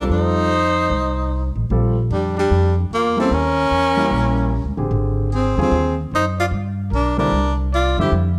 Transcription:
Already playing: grand piano G3 C4 F4 A4
0.10 upright bass F2, tenor saxophone D#4, trumpet C5
0.90 upright bass C2
1.56 upright bass A1
1.70 upright bass A#1, grand piano G3 C4 F4 A4
2.10 upright bass F2, tenor saxophone G3, trumpet D4
2.37 tenor saxophone G3, trumpet D4
2.51 upright bass F2
2.91 upright bass E2, tenor saxophone A#3, trumpet F4
3.17 grand piano G3 A#3 C#4 E4, tenor saxophone C4, trumpet A4
3.31 upright bass D#2, tenor saxophone C#4, trumpet A#4
3.71 upright bass E2
3.97 grand piano G3 A#3 C#4 E4
4.11 upright bass A#1
4.64 upright bass C#2
4.77 upright bass A1, grand piano D3 C4 G4 G#4
4.91 upright bass G#1
5.32 tenor saxophone C4, trumpet G#4
5.57 upright bass D#2, grand piano D3 G3 C4 F4, trumpet G#4
5.62 tenor saxophone C4
5.71 upright bass D#2
6.11 upright bass F#2, tenor saxophone D#4, trumpet C5
6.39 tenor saxophone F4, trumpet D5
6.51 upright bass G2
6.91 upright bass B1, tenor saxophone D4, trumpet A#4
7.18 grand piano D3 G3 C4 E4, tenor saxophone D4, trumpet A#4
7.32 upright bass C2
7.73 tenor saxophone F4, trumpet D5
7.98 upright bass F#2, grand piano D3 G3 C4 E4, tenor saxophone G4, trumpet E5
8.12 upright bass F2

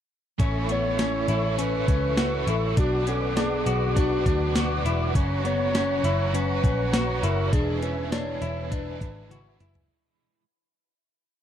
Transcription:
0.38 picked electric bass A1, overdriven electric guitar A2 E3 A3 C#4 E4, clean electric guitar C#4, tonewheel organ A4 C#5 E5 C#6, kick, closed hi-hat
0.69 clean electric guitar B3, soft synth lead C#5, closed hi-hat
0.99 clean electric guitar C#4, snare, closed hi-hat
1.27 picked electric bass A1, overdriven electric guitar A3 C#4 E4, clean electric guitar E4, closed hi-hat
1.57 overdriven electric guitar E3 A3 C#4 E4, clean electric guitar C#4, soft synth lead B4, closed hi-hat
1.88 picked electric bass C#2, clean electric guitar C#4, kick, closed hi-hat
2.17 overdriven electric guitar E3 A3 C#4 E4, clean electric guitar F#4, snare, closed hi-hat
2.47 picked electric bass A1, clean electric guitar E4, soft synth lead A4, closed hi-hat
2.75 picked electric bass B1, overdriven electric guitar B2 F#3 B3, clean electric guitar D4, soft synth lead F#4, tonewheel organ B4 D5 F#5 D6, kick, closed hi-hat
2.80 overdriven electric guitar D4 F#4
3.07 clean electric guitar C#4, soft synth lead A4, closed hi-hat
3.36 clean electric guitar D4, soft synth lead G#4, snare, closed hi-hat
3.66 picked electric bass B1, clean electric guitar F#4, closed hi-hat
3.95 overdriven electric guitar F#3 B3 D4 F#4, clean electric guitar D4, soft synth lead F#4, kick, closed hi-hat
4.26 picked electric bass D2, clean electric guitar D4, kick, closed hi-hat
4.54 overdriven electric guitar F#3 B3 D4 F#4, clean electric guitar F#4, snare, closed hi-hat
4.85 picked electric bass E1, clean electric guitar E4, closed hi-hat
5.14 picked electric bass F#1, overdriven electric guitar F#2 C#3 F#3 A#3 C#4 F#4, clean electric guitar C#4, tonewheel organ C#5 A#5 C#6, kick, closed hi-hat
5.45 clean electric guitar B3, soft synth lead C#5, closed hi-hat
5.75 clean electric guitar C#4, snare, closed hi-hat
6.03 picked electric bass F#1, overdriven electric guitar F#3 A#3 C#4 F#4, clean electric guitar E4, closed hi-hat
6.33 overdriven electric guitar F#3 C#4, clean electric guitar C#4, soft synth lead B4, closed hi-hat
6.37 overdriven electric guitar F#4
6.64 picked electric bass A#1, clean electric guitar C#4, kick, closed hi-hat
6.92 overdriven electric guitar F#3 A#3 C#4 F#4, clean electric guitar F#4, snare, closed hi-hat
7.23 picked electric bass F#1, clean electric guitar E4, soft synth lead A#4, closed hi-hat
7.50 picked electric bass E1, overdriven electric guitar E2 B2 E3, clean electric guitar D4, soft synth lead G#4, tonewheel organ B4 E5 G#5, kick, closed hi-hat
7.54 overdriven electric guitar G#3 D4 E4
7.82 clean electric guitar C#4, soft synth lead B4, closed hi-hat
8.12 clean electric guitar D4, soft synth lead C#5, snare, closed hi-hat
8.42 picked electric bass E1, clean electric guitar E4, closed hi-hat
8.70 overdriven electric guitar E3 G#3 D4 E4, clean electric guitar D4, soft synth lead B4, kick, closed hi-hat
9.01 picked electric bass G#1, clean electric guitar D4, kick, closed hi-hat
9.29 overdriven electric guitar E3 G#3 D4 E4, clean electric guitar F#4, closed hi-hat, high tom
9.60 picked electric bass F#1, clean electric guitar E4, closed hi-hat, mid tom
9.75 floor tom

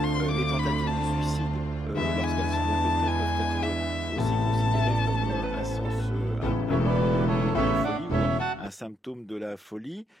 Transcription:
Already playing: double bass D2, grand piano D2 D3 A3 C4 F4, string section C4 D4 F4
0.04 violin C6
0.31 violin D6
0.59 violin B5
0.87 violin A5
1.95 double bass E2, grand piano E2 D3 E3 G#3 B3, string section G#3 D4 E4, violin E5
1.99 grand piano E4
2.24 violin G#5
2.53 violin A5
3.07 violin G#5
3.63 violin E5
4.16 grand piano A1 A2 C3 A3 B3, double bass A1, string section B3 A4, violin A5
4.20 grand piano E4
4.74 hollow-body jazz guitar E5
4.87 hollow-body jazz guitar D5
5.02 hollow-body jazz guitar C5
5.30 hollow-body jazz guitar C5
5.44 hollow-body jazz guitar B4
5.57 hollow-body jazz guitar C5
5.85 hollow-body jazz guitar A4
5.99 hollow-body jazz guitar B4
6.42 grand piano A1 A2 C#3 A3 B3 E4, double bass A1, string section B3 C#4 A4
6.68 grand piano E1 E2 C#3 A3 B3, double bass E1, string section C#3 B3 A4, violin C#4, bandoneon C#5 E5
6.73 grand piano E4
6.86 violin B3, bandoneon B4 D5
7.28 violin A3, bandoneon A4 C#5
7.54 double bass A1, grand piano A1 A2 C#3 A3 B3 E4, string section B3 C#4 A4, violin C#4, bandoneon C#5 E5
7.84 violin D4, bandoneon D5 F#5
8.10 double bass E1, grand piano E1 E2 C#3 A3 B3 E4, string section B3 C#4 A4, violin C#4, bandoneon C#5 E5
8.39 violin F#4, bandoneon F#5 A5

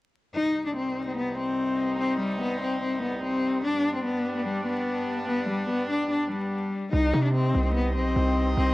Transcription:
0.35 brass ensemble C2 C3 G3 D#4, cello D#4
0.66 cello D4
0.76 cello C4
1.07 cello C4
1.17 cello B3
1.38 cello C4
2.00 cello C4
2.20 cello G3
2.41 cello B3
2.62 cello C4
2.82 cello C4
3.02 cello B3
3.23 cello C4
3.64 brass ensemble G2 G3 B3 D4, cello D4
3.95 cello C4
4.05 cello B3
4.36 cello B3
4.47 cello G3
4.67 cello B3
5.29 cello B3
5.49 cello G3
5.69 cello B3
5.90 cello D4
6.10 cello D4
6.31 cello G3
6.93 808-style bass C2, brass ensemble C4 D#4 G4 D#5, cello D#4
7.13 808-style bass C3
7.24 cello D4
7.34 cello C4
7.55 808-style bass C2
7.65 cello C4
7.75 cello B3
7.95 808-style bass B1, cello C4
8.16 808-style bass C2
8.57 808-style bass C2, cello C4

